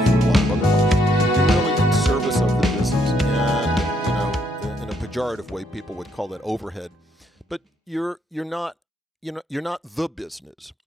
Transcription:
Already playing: C#3 A3 B3 C#4 E4 G#4 A4 B4 C#5 E5 G#5
0.06 B1, closed hi-hat, muted conga, low conga
0.21 closed hi-hat
0.35 C#2, kick, snare, high conga
0.50 high conga
0.61 G#1 D#3 G#3 B3 F#4 G#4 B4 D#5 F#5, open hi-hat
0.79 closed hi-hat
0.91 G#1, kick, closed hi-hat
1.07 closed hi-hat
1.20 closed hi-hat, muted conga
1.34 F#1, closed hi-hat
1.49 kick, snare, high conga
1.65 closed hi-hat
1.77 G#1, closed hi-hat, muted conga
1.93 closed hi-hat, low conga
2.06 kick, closed hi-hat
2.20 snare, closed hi-hat
2.34 B1 G#3 G#4 B4 D#5 F#5, closed hi-hat, muted conga, low conga
2.49 closed hi-hat
2.63 kick, snare, high conga
2.78 B1, closed hi-hat, high conga
2.91 C#2 C#3 E3 B3 D#4 E4 G#4 B4 C#5 D#5 G#5, open hi-hat
3.06 B1, closed hi-hat
3.19 C#2, kick, closed hi-hat
3.35 closed hi-hat
3.48 closed hi-hat, muted conga
3.63 E2, closed hi-hat
3.77 kick, snare, high conga
4.04 B1, closed hi-hat, muted conga, low conga
4.20 closed hi-hat
4.33 kick, closed hi-hat
4.62 C#2, closed hi-hat, muted conga, low conga
4.77 closed hi-hat
4.91 E2, kick, snare, high conga
5.07 high conga
5.20 D#2 C#3 B3 D#4 E4 B4, open hi-hat
5.35 closed hi-hat
5.47 E2 C3 E3 G#3 C4 D4 E4 G4 G#4 C5 D5 G5, kick, closed hi-hat
5.77 closed hi-hat, muted conga
5.92 E2, closed hi-hat
6.05 kick, snare, high conga
6.21 closed hi-hat
6.33 D2, closed hi-hat, muted conga
6.50 closed hi-hat
6.63 kick, closed hi-hat
6.78 snare
6.91 E2, closed hi-hat, muted conga, low conga
7.06 closed hi-hat
7.20 kick, snare, high conga
7.35 F#2, snare, high conga
7.49 C2, snare
7.64 D2, snare

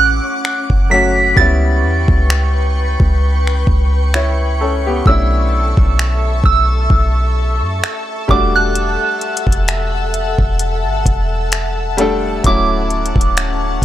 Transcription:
Already playing: A1 C#4 F#5 D6
0.00 F#6
0.45 finger snap
0.70 F#1, kick
0.90 F#3 A3 C#4 F#4 B6
1.36 C#2 G3 B3 C#4 E4 B4 G5 C#6 A6, kick
1.83 E2
2.08 C#2, kick
2.30 finger snap
3.00 C#2, kick
3.47 finger snap
3.67 C#2, kick
4.14 E4 C#5, finger snap
4.61 C#4 A4
4.86 B3 G4
5.05 B1 A3 C#4 D4 E4 A4 E5 A5 E6, kick
5.77 B1, kick
5.99 finger snap
6.44 B1 E6, kick
6.90 B1, kick
7.62 F#2
7.84 finger snap
8.28 E1 G3 A3 D4 F#4 E5 F#5 D6, kick
8.56 F#6
8.75 closed hi-hat
9.21 closed hi-hat
9.37 closed hi-hat
9.47 E1, kick
9.52 closed hi-hat
9.68 finger snap, closed hi-hat
10.14 closed hi-hat
10.39 E1, kick
10.59 closed hi-hat
10.85 G1
11.06 E1, kick, closed hi-hat
11.52 finger snap, closed hi-hat
11.97 G3 A3 D4 A4, closed hi-hat
12.43 D1 F#3 A3 C#4 E4 F#5 D6, kick, closed hi-hat
12.90 closed hi-hat
13.06 closed hi-hat
13.16 D1, kick
13.21 closed hi-hat
13.37 finger snap, closed hi-hat

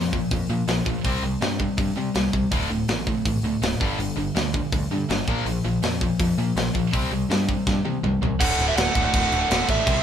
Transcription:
Already playing: F2 A#2 F3
0.13 A#2 F3, kick
0.31 F2 A#2 F3, kick, open hi-hat
0.50 A#2 F3
0.68 A#1 A#2 F3, snare, open hi-hat
0.85 A#1 A#2 F3, kick
1.04 C2 C3 G3 C4, kick, open hi-hat
1.23 C2 C3 G3
1.41 G2 C3 G3, snare, open hi-hat
1.59 C3 G3, kick
1.77 G2 C3 G3, kick, open hi-hat
1.96 C3 G3
2.15 C2 C3 G3, snare, open hi-hat
2.33 C2 C3 G3, kick
2.51 D1 D2 A2 D3, kick, open hi-hat
2.70 D1 D2 A2
2.88 A1 D2 A2, snare, open hi-hat
3.07 D2 A2, kick
3.25 A1 D2 A2, kick, open hi-hat
3.43 D2 A2
3.62 D1 D2 A2, snare, open hi-hat
3.80 G1 G2 D3 G3, kick
3.98 G1 G2 D3, open hi-hat
4.17 G1 G2 D3
4.35 D2 G2 D3, snare, open hi-hat
4.54 G2 D3, kick
4.72 D2 G2 D3, kick, open hi-hat
4.91 G2 D3
5.09 G1 G2 D3, snare, open hi-hat
5.28 A#1 A#2 F3 A#3, kick
5.46 A#1 A#2 F3, open hi-hat
5.64 A#1 A#2 F3
5.82 F2 A#2 F3, snare, open hi-hat
6.01 A#2 F3, kick
6.19 F2 A#2 F3, kick, open hi-hat
6.38 A#2 F3
6.56 A#1 A#2 F3, snare, open hi-hat
6.75 A#1 A#2 F3, kick
6.93 C2 C3 G3 C4, kick, open hi-hat
7.12 C2 C3 G3
7.29 G2 C3 G3, snare, open hi-hat
7.48 C3 G3, kick
7.67 G2 C3 G3, kick, snare
7.85 C3 G3, high tom
8.03 C2 C3 G3, mid tom
8.22 C2 C3 G3, floor tom
8.39 D1 D2 A2 D3 A3 F#4 F#5, kick, crash
8.59 D1, crash
8.69 E5
8.77 D1 F#5, snare, crash
8.95 D1 D2 A2 D3, kick, crash
9.05 F#5
9.14 D1, kick, crash
9.31 D1 D2 A2 D3 A3 F#4, crash
9.41 F#5
9.48 D1 D2 A2 D3 A3 F#4, snare, crash
9.69 A1 E5, kick, crash
9.85 C2 C3 G3 C4 E4 G4 C5, kick, crash

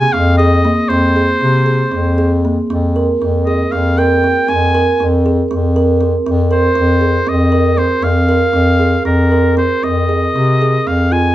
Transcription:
Already playing: G#5
0.13 F2 C4 F5
0.38 G#4 D#5
0.65 A#3
0.89 F2 C4 C5
1.16 G#4
1.41 C3 C4
1.66 G#4
1.91 F2 C4
2.18 G#4
2.45 A#3
2.70 F2 C4
2.96 A#4
3.21 F2 C4
3.46 G#4 D#5
3.71 F2 C4 F5
3.98 A#4 G5
4.24 C4
4.48 F2 C4 G#5
4.75 A#4
5.00 F2 C4
5.26 G#4
5.51 F2 C4
5.76 A#4
6.01 C4
6.26 F2 C4
6.51 A#4 C5
6.75 F2 C4
7.01 G#4
7.27 F2 C4 D#5
7.52 A#4
7.78 C4 C5
8.02 F2 C4 F5
8.29 A#4
8.53 F2 C4
8.79 G#4
9.05 F2 C4 A#4
9.31 A#4
9.57 C4 C5
9.84 F2 C4 D#5
10.09 G#4
10.35 C3 C4
10.62 G#4
10.87 F2 C4 F5
11.12 F4 G#5

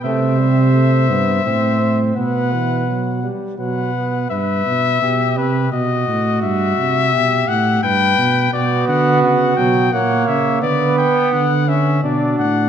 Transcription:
0.04 C3 A3 C5 E5
0.39 G3
0.74 A3
1.10 G2 B3
1.45 A2 C4 C5
1.81 C4
2.16 B2 B3 B4 F#5
2.52 E3
2.88 F#3
3.23 G3
3.59 B2 F#3 B4 F#5
3.95 B3
4.30 G2 B4 E5
4.66 B2
5.02 B2 G4
5.37 C3 B4
5.72 B2 F#4 D#5
6.07 A2
6.42 G2 E5
6.78 C3
7.13 B2 G4
7.48 A2 F#5
7.83 G2 B4 G5
8.18 B2
8.53 B2 B3 F#4 D5
8.88 D3 F#5
9.22 C#3 F#5
9.57 B2 F#3 G5
9.92 A#2 A#3 C#5 F#5
10.27 C#3 E5
10.62 D3 B3 B4 D5
10.98 G5
11.33 D3 F#5
11.68 C#4 E5
12.03 B2 D4 F#4 D5
12.39 A2 F#5

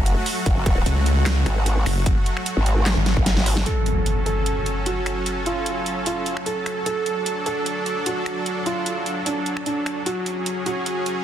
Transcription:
Already playing: F#1 F#3 A3 F#4
0.06 closed hi-hat
0.26 open hi-hat
0.46 F#1, kick, closed hi-hat
0.66 kick, closed hi-hat
0.86 C#2, closed hi-hat
1.06 closed hi-hat
1.26 snare, clap, closed hi-hat
1.46 G#1, finger snap, closed hi-hat
1.66 closed hi-hat
1.86 F#1, finger snap, open hi-hat
2.06 kick, closed hi-hat
2.26 closed hi-hat
2.37 finger snap
2.46 closed hi-hat
2.57 G#1
2.66 closed hi-hat
2.86 snare, clap, closed hi-hat
2.97 G#1
3.06 snare, closed hi-hat
3.17 G#1, kick
3.26 snare, closed hi-hat
3.37 snare
3.46 open hi-hat
3.57 snare
3.66 F#3 C#4 A4, closed hi-hat, impact
3.86 closed hi-hat
4.06 closed hi-hat
4.26 A4, closed hi-hat
4.46 closed hi-hat
4.66 closed hi-hat
4.86 F#4, closed hi-hat
5.06 finger snap, closed hi-hat
5.26 closed hi-hat
5.46 F4, closed hi-hat
5.66 closed hi-hat
5.86 closed hi-hat
6.06 F4, closed hi-hat
6.26 closed hi-hat
6.37 finger snap
6.46 A4, closed hi-hat
6.66 finger snap, closed hi-hat
6.86 D4 A4, closed hi-hat
7.06 closed hi-hat
7.26 closed hi-hat
7.46 A4, closed hi-hat
7.66 closed hi-hat
7.86 closed hi-hat
8.06 F#4, closed hi-hat
8.26 finger snap, closed hi-hat
8.46 closed hi-hat
8.66 F4, closed hi-hat
8.86 closed hi-hat
9.06 closed hi-hat
9.26 D4, closed hi-hat
9.46 closed hi-hat
9.57 finger snap
9.66 D4, closed hi-hat
9.86 finger snap, closed hi-hat
10.06 C#4 F#4 G#4, closed hi-hat
10.26 closed hi-hat
10.46 closed hi-hat
10.66 F#4, closed hi-hat
10.86 closed hi-hat
11.06 closed hi-hat

